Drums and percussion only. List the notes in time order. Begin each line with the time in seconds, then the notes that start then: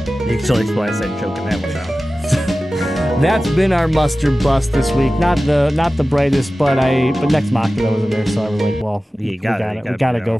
0.06 kick, ride
0.39 ride
0.54 kick, snare, hi-hat pedal, ride
0.88 ride
1.02 kick, ride
1.36 ride
1.51 kick, snare, hi-hat pedal, ride
1.84 ride
1.99 kick, ride
2.33 snare, ride
2.47 kick, snare, hi-hat pedal, ride
2.81 ride
2.96 kick, ride
3.30 ride
3.44 kick, snare, hi-hat pedal, ride
3.78 ride
3.93 kick, ride
4.26 ride
4.40 kick, snare, hi-hat pedal, ride
4.74 ride
4.89 kick, ride
5.22 ride
5.36 kick, snare, hi-hat pedal, ride
5.70 ride
5.84 kick, ride
6.18 ride
6.33 kick, snare, hi-hat pedal, ride
6.66 ride
6.82 kick, ride
7.14 snare, ride
7.30 kick, snare, hi-hat pedal, ride
7.63 snare, ride
7.78 kick, ride
8.11 ride
8.26 kick, snare, hi-hat pedal, ride
8.59 ride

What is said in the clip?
So that's why I said choking that one down. that's been our muster bust this week. Not the not the brightest, but I but next Machina was in there, so I was like, well, Yeah, you we gotta- gotta, you we gotta gotta go on.